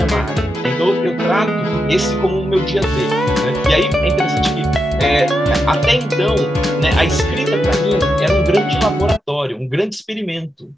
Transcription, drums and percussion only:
0.00 kick
0.09 snare, clap, closed hi-hat
0.28 closed hi-hat
0.37 kick, snare, closed hi-hat
0.55 closed hi-hat
2.82 kick, closed hi-hat, crash
3.00 closed hi-hat
3.10 closed hi-hat
3.27 kick, closed hi-hat
3.37 snare, clap, closed hi-hat
3.55 closed hi-hat
3.64 kick, closed hi-hat
3.82 closed hi-hat
3.92 kick, closed hi-hat
4.10 closed hi-hat
4.19 closed hi-hat
4.37 kick, closed hi-hat
4.46 snare, clap, closed hi-hat
4.64 closed hi-hat
4.73 kick, snare, open hi-hat
4.92 closed hi-hat
5.01 kick, closed hi-hat, tambourine
5.19 closed hi-hat
5.28 closed hi-hat, tambourine
5.46 kick, closed hi-hat
5.55 snare, clap, closed hi-hat, tambourine
5.73 closed hi-hat
5.83 kick, closed hi-hat, tambourine
6.01 closed hi-hat
6.10 closed hi-hat, tambourine
6.28 closed hi-hat
6.37 closed hi-hat, tambourine
6.55 kick, closed hi-hat
6.64 snare, clap, closed hi-hat, tambourine
6.82 kick, closed hi-hat
6.91 kick, snare, open hi-hat
7.10 closed hi-hat
7.19 kick, closed hi-hat, tambourine
7.37 closed hi-hat
7.46 closed hi-hat, tambourine
7.64 kick, closed hi-hat
7.73 snare, clap, closed hi-hat, tambourine
7.91 closed hi-hat
8.00 kick, closed hi-hat, tambourine
8.18 closed hi-hat
8.27 kick, closed hi-hat, tambourine
8.46 closed hi-hat
8.55 closed hi-hat, tambourine
8.73 kick, closed hi-hat
8.82 snare, clap, closed hi-hat, tambourine
9.00 closed hi-hat
9.09 kick, snare, open hi-hat

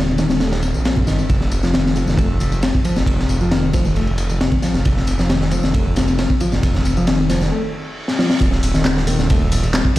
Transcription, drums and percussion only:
0.18 snare, ride, tambourine, high conga
0.30 snare, ride, tambourine, high conga
0.40 snare, ride, tambourine
0.52 snare, ride
0.63 ride, tambourine
0.74 tambourine, low conga
0.85 snare, ride, tambourine
0.97 kick, low conga
1.07 snare, ride, tambourine
1.19 tambourine
1.29 kick, ride, tambourine
1.41 snare
1.51 ride, tambourine
1.63 snare, tambourine
1.73 snare, ride, tambourine
1.86 snare
1.96 ride, tambourine, high bongo
2.07 snare, tambourine, high conga
2.18 kick, ride, tambourine
2.40 ride, tambourine, low conga
2.52 ride, tambourine, high conga
2.62 snare, ride, tambourine
2.75 kick
2.84 ride, tambourine, low conga
2.96 snare, tambourine, high conga
3.06 kick, ride, tambourine
3.19 snare
3.29 ride, tambourine
3.41 tambourine
3.51 snare, ride, tambourine
3.73 kick, ride, tambourine, high bongo, high conga
3.85 tambourine, high conga
3.96 ride, tambourine
4.07 ride
4.18 ride, tambourine
4.29 tambourine, low conga
4.41 snare, ride, tambourine
4.52 kick, low conga
4.62 snare, ride, tambourine
4.74 snare, tambourine
4.85 kick, ride, tambourine
4.97 snare
5.07 ride, tambourine
5.19 snare, tambourine
5.29 snare, ride, tambourine
5.41 snare
5.51 ride, tambourine, high bongo
5.63 snare, tambourine, high conga
5.74 kick, ride, tambourine
5.96 snare, ride, tambourine, low conga
6.08 ride, tambourine, high conga
6.18 snare, ride, tambourine
6.30 kick
6.40 ride, tambourine, low conga
6.52 snare, tambourine, high conga
6.63 kick, ride, tambourine
6.75 snare, low conga
6.85 ride, tambourine, high bongo
6.97 tambourine
7.07 snare, ride, tambourine
7.29 snare, ride, tambourine, high bongo, high conga
7.41 snare, tambourine, high conga
8.08 snare
8.19 snare
8.30 snare
8.41 kick, ride, tambourine
8.52 snare
8.63 open hi-hat, ride, tambourine, high bongo
8.74 snare, tambourine
8.85 snare, clap, ride, tambourine
8.97 snare
9.07 open hi-hat, ride, tambourine, high bongo, high conga
9.19 snare, tambourine, high conga
9.30 kick, ride, tambourine
9.42 high bongo
9.51 open hi-hat, ride, tambourine, low conga
9.63 ride, tambourine, high bongo, high conga
9.74 snare, clap, ride, tambourine
9.85 kick

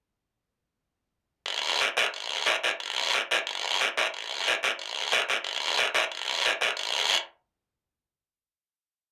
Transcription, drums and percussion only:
1.46 long guiro
1.80 short guiro
1.97 short guiro
2.14 long guiro
2.46 short guiro
2.64 short guiro
2.80 long guiro
3.13 short guiro
3.31 short guiro
3.47 long guiro
3.80 short guiro
3.97 short guiro
4.14 long guiro
4.47 short guiro
4.63 short guiro
4.79 long guiro
5.12 short guiro
5.29 short guiro
5.44 long guiro
5.78 short guiro
5.94 short guiro
6.12 long guiro
6.45 short guiro
6.61 short guiro
6.77 long guiro

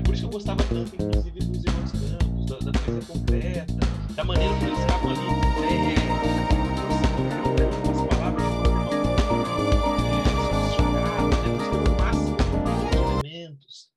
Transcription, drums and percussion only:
0.05 kick, closed hi-hat, muted conga
0.20 closed hi-hat
0.31 closed hi-hat, muted conga
0.46 closed hi-hat
0.58 kick, snare, clap, high conga
0.74 closed hi-hat
0.85 closed hi-hat, muted conga
0.99 closed hi-hat, low conga
1.12 kick, closed hi-hat, muted conga
1.40 closed hi-hat, low conga
1.54 closed hi-hat
1.67 kick, snare, clap, high conga
1.94 open hi-hat, high conga
2.07 closed hi-hat
2.20 kick, closed hi-hat, muted conga
2.47 closed hi-hat
2.61 closed hi-hat
2.74 kick, snare, clap, high conga
3.01 open hi-hat, muted conga
3.15 closed hi-hat, low conga
3.28 kick, closed hi-hat, muted conga
3.41 closed hi-hat
3.54 closed hi-hat, low conga
3.68 closed hi-hat
3.82 kick, snare, clap, high conga
3.94 closed hi-hat
4.09 open hi-hat, high conga
4.21 closed hi-hat
4.35 kick, crash
4.49 closed hi-hat
4.61 closed hi-hat
4.74 closed hi-hat
4.89 kick, snare, clap
5.03 closed hi-hat
5.15 closed hi-hat
5.29 closed hi-hat
5.43 kick, closed hi-hat
5.56 snare, closed hi-hat
5.69 closed hi-hat
5.83 closed hi-hat
5.96 kick, snare, clap
6.10 closed hi-hat
6.23 open hi-hat
6.37 closed hi-hat
6.51 kick, closed hi-hat
6.65 closed hi-hat
6.77 closed hi-hat
6.90 closed hi-hat
7.04 kick, snare, clap
7.17 closed hi-hat
7.31 closed hi-hat
7.45 closed hi-hat
7.57 kick, closed hi-hat
7.71 snare, closed hi-hat
7.84 closed hi-hat
7.98 closed hi-hat
8.11 kick, snare, clap
8.25 closed hi-hat
8.39 open hi-hat
8.52 closed hi-hat
8.65 kick, closed hi-hat
8.92 closed hi-hat
9.04 closed hi-hat
9.18 kick, snare, clap
9.45 closed hi-hat
9.59 closed hi-hat
9.72 kick, closed hi-hat
9.86 closed hi-hat
9.99 closed hi-hat
10.13 closed hi-hat
10.25 kick, snare, clap
10.39 closed hi-hat
10.53 open hi-hat
10.65 closed hi-hat
10.79 kick, closed hi-hat
11.05 closed hi-hat
11.19 closed hi-hat
11.32 kick, snare, clap
11.46 closed hi-hat
11.59 closed hi-hat
11.73 closed hi-hat
11.86 kick, closed hi-hat
11.99 kick, snare, closed hi-hat
12.13 closed hi-hat
12.27 closed hi-hat
12.39 kick, snare, clap
12.52 closed hi-hat
12.66 open hi-hat
12.79 closed hi-hat
12.92 kick, closed hi-hat, muted conga
13.07 closed hi-hat

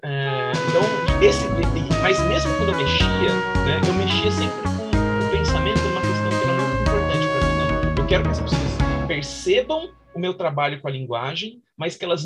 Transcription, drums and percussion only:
0.53 snare
0.67 snare
0.81 snare
1.08 kick, closed hi-hat
1.36 closed hi-hat
1.63 kick, closed hi-hat
1.91 snare, closed hi-hat
2.18 closed hi-hat
2.46 closed hi-hat
2.73 closed hi-hat
3.00 kick, closed hi-hat
3.28 snare, closed hi-hat
3.55 kick, closed hi-hat
3.83 snare, closed hi-hat
4.11 closed hi-hat
4.38 closed hi-hat
4.66 closed hi-hat
4.93 kick, closed hi-hat
5.21 closed hi-hat
5.48 kick, closed hi-hat
5.76 snare, closed hi-hat
6.03 snare, closed hi-hat
6.31 closed hi-hat
6.59 closed hi-hat
6.86 kick, closed hi-hat
7.14 closed hi-hat
7.42 kick, closed hi-hat
7.69 kick
7.83 kick
7.97 kick
8.11 kick
8.25 mid tom
8.39 mid tom
8.52 snare
8.66 floor tom
8.80 kick, crash

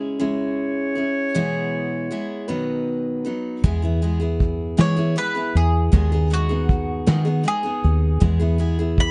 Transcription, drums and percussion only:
3.64 kick, closed hi-hat
4.02 closed hi-hat
4.40 kick, closed hi-hat
4.78 snare, closed hi-hat
5.17 closed hi-hat
5.55 closed hi-hat
5.93 kick, closed hi-hat
6.31 closed hi-hat
6.69 kick, closed hi-hat
7.07 snare, closed hi-hat
7.46 closed hi-hat
7.84 closed hi-hat
8.22 kick, closed hi-hat
8.60 closed hi-hat
8.98 kick, closed hi-hat

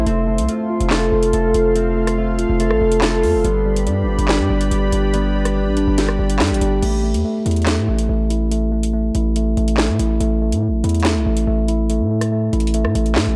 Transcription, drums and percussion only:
0.06 closed hi-hat
0.38 closed hi-hat
0.49 closed hi-hat
0.80 closed hi-hat
0.90 snare, clap
1.23 closed hi-hat
1.33 closed hi-hat
1.54 closed hi-hat
1.76 closed hi-hat
2.07 cross-stick, closed hi-hat
2.39 closed hi-hat
2.60 closed hi-hat
2.71 cross-stick
2.92 closed hi-hat
3.01 snare, clap, closed hi-hat
3.23 open hi-hat
3.44 closed hi-hat
3.76 closed hi-hat
3.87 closed hi-hat
4.19 closed hi-hat
4.28 snare, clap
4.61 closed hi-hat
4.71 closed hi-hat
4.92 closed hi-hat
5.14 closed hi-hat
5.45 cross-stick, closed hi-hat
5.77 closed hi-hat
5.98 snare, closed hi-hat
6.09 cross-stick
6.30 closed hi-hat
6.39 snare, clap, closed hi-hat
6.47 closed hi-hat
6.54 closed hi-hat
6.61 closed hi-hat
6.83 closed hi-hat, crash
7.14 closed hi-hat
7.46 closed hi-hat
7.51 closed hi-hat
7.56 closed hi-hat
7.62 closed hi-hat
7.66 snare, clap, closed hi-hat
7.99 closed hi-hat
8.30 closed hi-hat
8.51 closed hi-hat
8.83 closed hi-hat
9.15 closed hi-hat
9.36 closed hi-hat
9.57 closed hi-hat
9.68 closed hi-hat
9.78 snare, clap
9.99 closed hi-hat
10.21 closed hi-hat
10.52 closed hi-hat
10.84 closed hi-hat
10.89 closed hi-hat
10.95 closed hi-hat
11.00 closed hi-hat
11.04 snare, clap, closed hi-hat
11.37 closed hi-hat
11.68 closed hi-hat
11.90 closed hi-hat
12.21 cross-stick, closed hi-hat
12.53 closed hi-hat
12.60 closed hi-hat
12.67 closed hi-hat
12.74 closed hi-hat
12.85 cross-stick
12.95 closed hi-hat
13.06 closed hi-hat
13.16 snare, clap

